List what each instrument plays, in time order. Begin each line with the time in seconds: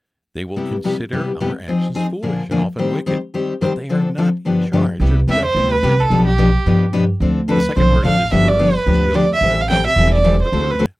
0.56 steel-string acoustic guitar C3 G3 B3 E4 G4
0.84 steel-string acoustic guitar C3 G3 B3 E4 G4
1.12 steel-string acoustic guitar C3 G3 B3 E4 G4
1.40 steel-string acoustic guitar C3 G3 B3 E4 G4
1.68 steel-string acoustic guitar F3 C4 D#4 G#4
1.95 steel-string acoustic guitar F3 C4 D#4 G#4
2.23 steel-string acoustic guitar A#2 D3 F3 A#3 D4 G#4
2.51 steel-string acoustic guitar A#2 D3 F3 A#3 D4 G#4
2.78 steel-string acoustic guitar D#3 G3 C4 G4 C5
3.06 steel-string acoustic guitar D#3 G3 C4 G4 C5
3.34 steel-string acoustic guitar D#3 G3 C4 G4 C5
3.61 steel-string acoustic guitar D#3 G3 C4 G4 C5
3.89 steel-string acoustic guitar D3 F3 C4 D4 A4
4.18 steel-string acoustic guitar D3 F3 C4 D4 A4
4.45 steel-string acoustic guitar G2 D3 F3 B3 D4 G4
4.73 steel-string acoustic guitar G2 D3 F3 B3 D4 G4
5.00 upright bass C2, steel-string acoustic guitar C3 G3 B3 E4 G4
5.27 upright bass E2, steel-string acoustic guitar C3 G3 B3 E4 G4, violin E5
5.45 violin C5
5.55 upright bass D2, steel-string acoustic guitar C3 G3 B3 E4 G4
5.72 violin B4
5.83 upright bass C2, steel-string acoustic guitar C3 G3 B3 E4 G4
6.00 violin A4
6.10 upright bass B1, steel-string acoustic guitar B2 F3 B3 D4 G4 B4
6.27 violin G4
6.38 steel-string acoustic guitar B2 F3 B3 D4 G4 B4
6.66 upright bass G2, steel-string acoustic guitar B2 F3 B3 D4 G4 B4
6.93 steel-string acoustic guitar B2 F3 B3 D4 G4 B4
7.20 upright bass D2, steel-string acoustic guitar D3 F3 C4 D4 A4
7.48 steel-string acoustic guitar D3 F3 C4 D4 A4, violin B4
7.76 upright bass B1, steel-string acoustic guitar D3 F3 C4 D4 A4, violin C5
8.04 upright bass A1, steel-string acoustic guitar D3 F3 C4 D4 A4, violin F5
8.31 upright bass G1, steel-string acoustic guitar D3 F3 B3 D4 G4, violin E5
8.48 violin D5
8.59 steel-string acoustic guitar D3 F3 B3 D4 G4
8.76 violin B4
8.86 upright bass D2, steel-string acoustic guitar D3 F3 B3 D4 G4
9.14 steel-string acoustic guitar D3 F3 B3 D4 G4, violin D5
9.33 violin E5
9.41 upright bass A1, steel-string acoustic guitar E3 G3 C4 E4 A4
9.61 violin F5
9.70 steel-string acoustic guitar E3 G3 C4 E4 A4, violin G5
9.87 violin E5
9.96 upright bass E1, steel-string acoustic guitar E3 G3 C4 E4 A4
10.14 violin D5
10.24 steel-string acoustic guitar E3 G3 C4 E4 A4
10.42 violin C5
10.52 upright bass D2, steel-string acoustic guitar D3 A3 C4 F#4 A4
10.71 violin B4
10.79 steel-string acoustic guitar D3 A3 C4 F#4 A4